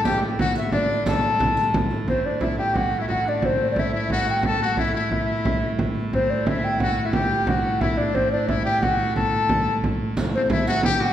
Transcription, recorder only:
\new Staff \with { instrumentName = "Recorder" } { \time 3/4 \key a \dorian \tempo 4 = 178 g''8 r8 fis''8 e''8 d''8 d''8 | a''2 r4 | c''8 d''8 e''8 g''8 fis''8. e''16 | fis''8 d''8 c''8. d''16 e''4 |
fis''8 g''8 a''8 fis''8 e''8 e''8 | e''2 r4 | c''8 d''8 e''8 g''8 fis''8. e''16 | g''4 fis''4 e''8 d''8 |
c''8 d''8 e''8 g''8 fis''4 | a''2 r4 | r8 c''8 e''8 fis''8 g''16. g''32 fis''8 | }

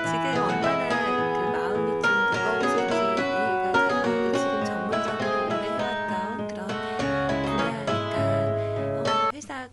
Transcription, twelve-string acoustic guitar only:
\new Staff \with { instrumentName = "Twelve-string acoustic guitar" } { \time 4/4 \key cis \minor \tempo 4 = 103 e'8 b16 a16 gis8 b2 cis'8 | cis'8 b16 ais16 ais8 fis'4 cis'16 b16 ais8 bis8~ | bis8 gis16 a16 bis8 gis8 gis4 r8 a8 | cis'8 gis16 fis16 e8 gis2 cis'8 | }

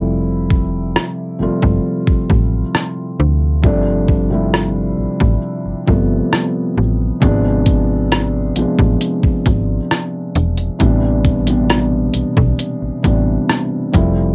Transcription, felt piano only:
\new Staff \with { instrumentName = "Felt piano" } { \clef bass \time 4/4 \key a \minor \tempo 4 = 67 <c f g a e'>4 r8 <c f g a f'>4~ <c f g a f'>16 r4 r16 | <c f g a d'>8 r16 <c f g a e'>4~ <c f g a e'>16 r8 <c f g a b>4 r8 | <c f gis b d'>4 r8 <c f gis b d'>4~ <c f gis b d'>16 r4 r16 | <c e g b d'>8 r16 <b, c e g b d'>4~ <b, c e g b d'>16 r8 <c e g b d'>4 <c f g a e'>8 | }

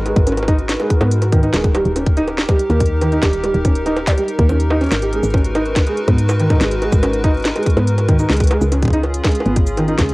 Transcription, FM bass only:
\new Staff \with { instrumentName = "FM bass" } { \clef bass \time 4/4 \key gis \dorian \tempo 4 = 142 gis,,16 gis,,4. r8 gis,4~ gis,16 dis,,8~ | dis,,16 dis,,4. r8 dis,4~ dis,16 dis,,8~ | dis,,16 dis,,4. r8 dis,4~ dis,16 gis,,8~ | gis,,16 gis,,4. r8 gis,4~ gis,16 gis,,8~ |
gis,,16 gis,,4. r8 gis,4~ gis,16 cis,8~ | cis,16 cis,4. r8 gis,,4~ gis,,16 cis,8 | }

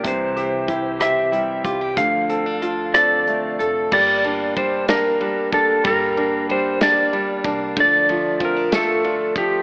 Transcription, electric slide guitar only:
\new Staff \with { instrumentName = "Electric slide guitar" } { \time 6/8 \key g \minor \tempo 4. = 62 c''4. e''4 r8 | f''4. d''4 r8 | d''4 c''8 bes'4 a'8 | bes'4 c''8 d''4 r8 |
d''4 bes'8 a'4 g'8 | }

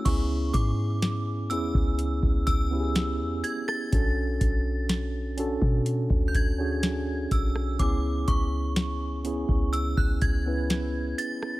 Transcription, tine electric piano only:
\new Staff \with { instrumentName = "Tine electric piano" } { \time 4/4 \key cis \phrygian \tempo 4 = 62 <b cis' e' gis'>4 r8 <b cis' e' gis'>8. r8 <b cis' e' g' gis'>8. r8 | <cis' d' fis' a'>4 r8 <cis' d' fis' a'>8. r8 <cis' d' fis' gis'>8. r8 | <b cis' e' gis'>4 r8 <b cis' e' gis'>8. r8 <b cis' e' b'>8. r8 | }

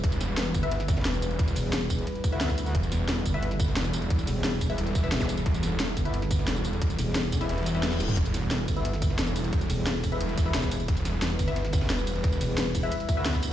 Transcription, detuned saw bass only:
\new Staff \with { instrumentName = "Detuned saw bass" } { \clef bass \time 4/4 \key e \minor \tempo 4 = 177 e,,4. r4. e,,4~ | e,,8 r2. r8 | e,,4. r4. e,,4~ | e,,8 r4. e,,4 r4 |
e,,4. r4. e,,4~ | e,,8 r4. e,,2 | e,,4. r4. e,,4~ | e,,8 r4. e,,4 r4 |
e,,4. r4. e,,4~ | e,,8 r2. r8 | }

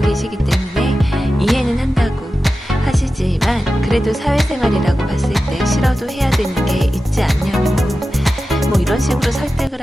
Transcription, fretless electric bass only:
\new Staff \with { instrumentName = "Fretless electric bass" } { \clef bass \time 4/4 \key cis \minor \tempo 4 = 124 cis,8 r16 cis,16 r8 cis,8 gis,,8 cis,8 r8 e,,8 | fis,,8 r16 fis,,16 r8 fis,,8 e,,8 fis,,8 fis,,8 b,,8 | cis,8 r16 cis,16 r8 cis,8 gis,,8 cis,8 cis,8 b,,8~ | b,,8 r16 b,,16 r8 b,,8 b,,8 gis,,8 cis,8 b,,8 |
cis,8 r16 cis,16 r8 cis,8 gis,,8 cis,8 cis,8 e,,8 | }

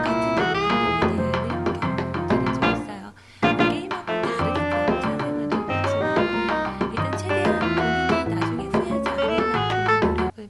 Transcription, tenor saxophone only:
\new Staff \with { instrumentName = "Tenor saxophone" } { \time 4/4 \key bes \mixolydian \tempo 4 = 187 e'4 ges'8 gis'2 r8 | r1 | f'8 r2 f'8 f'8 r8 | \key d \phrygian r8 a8 bes8 c'8 d'4 c'8 r8 |
r4. c'8 des'8 ees'8 f'4 | ees'8 r2 d'8 ees'8 f'8 | fis'4 e'8 r2 r8 | \tuplet 3/2 { r8 cis'8 e'8 } a'8 aes'8 fis'8 a'8 r4 | }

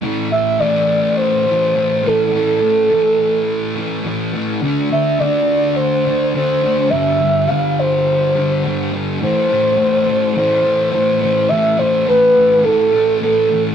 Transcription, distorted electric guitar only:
\new Staff \with { instrumentName = "Distorted electric guitar" } { \clef bass \time 4/4 \key a \minor \tempo 4 = 105 <a, e a>8 <e a>8 <a, e a>4. <e a>8 <a, e a>8 <e a>8 | <a, e a>8 <e a>8 <a, e a>4. <e a>8 <a, e a>8 <e a>8 | <d a d'>8 <a d'>8 <d a d'>4. <a d'>8 <d a d'>8 <a d'>8 | <g, d g>8 <d g>8 <g, d g>4. <d g>8 <g, d g>8 <d g>8 |
<a, e a>8 <e a>8 <a, e a>8 <e a>8 <a, e a>8 <e a>8 <a, e a>8 <e a>8 | <a, e a>8 <e a>8 <a, e a>8 <e a>8 <a, e a>8 <e a>8 <a, e a>8 <e a>8 | }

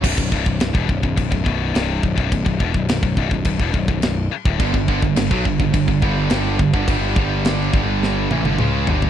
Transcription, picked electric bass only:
\new Staff \with { instrumentName = "Picked electric bass" } { \clef bass \time 4/4 \key b \minor \tempo 4 = 105 b,,,16 b,,,16 c,,16 b,,,16 b,,,16 e,,16 b,,,16 b,,,16 b,,,16 b,,,16 b,,,8 c,,8 b,,,16 b,,,16 | b,,,16 b,,,16 e,,16 b,,,16 b,,,16 b,,,16 b,,,16 b,,,16 b,,,16 e,,16 b,,,16 b,,,16 b,,,8 r16 d,,16 | g,,16 g,,16 g,,16 g,,16 g,,16 b,,16 g,,16 g,,16 g,,16 g,,16 g,,8 g,,8 g,,16 g,,16 | g,,8 g,,4 g,,4 a,,16 g,,16 cis,8 g,,8 | }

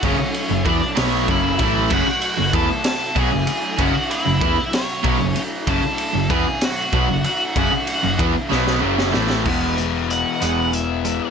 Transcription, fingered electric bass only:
\new Staff \with { instrumentName = "Fingered electric bass" } { \clef bass \time 6/8 \key fis \minor \tempo 4. = 64 fis,,16 r8 fis,,16 e,16 r16 b,,8 fis,,8 a,,8 | fis,,16 r8 fis,,16 e,16 r8. b,,16 fis,,16 r8 | fis,,16 r8 fis,,16 e,16 r8. b,,16 fis,,16 r8 | fis,,16 r8 fis,,16 e,16 r8. b,,16 fis,,16 r8 |
fis,,16 r8 fis,,16 e,16 r16 b,,8 fis,,8 a,,8 | e,,4. e,,4. | }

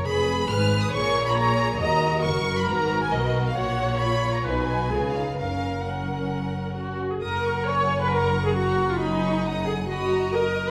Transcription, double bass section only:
\new Staff \with { instrumentName = "Double bass section" } { \clef bass \time 4/4 \key fis \major \tempo 4 = 135 f,,4 aes,,4 ais,,2 | dis,4 fis,,4 gis,,4 b,,4 | ais,,2 b,,4 cis,4 | fis,,2.~ fis,,8 r8 |
fis,,1~ | fis,,1 | }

